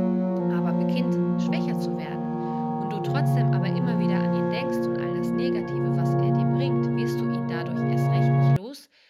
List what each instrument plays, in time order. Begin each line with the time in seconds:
Already playing: synth drone A#1, bass clarinet F#3, analog synth pad A#3 F4 G#4, synth texture C#5
0.40 bass clarinet F3
1.48 bass clarinet D#3
3.04 bass clarinet C#3
3.32 analog synth pad A#4
3.58 bass clarinet F3
5.64 bass clarinet C#3
7.78 bass clarinet C#3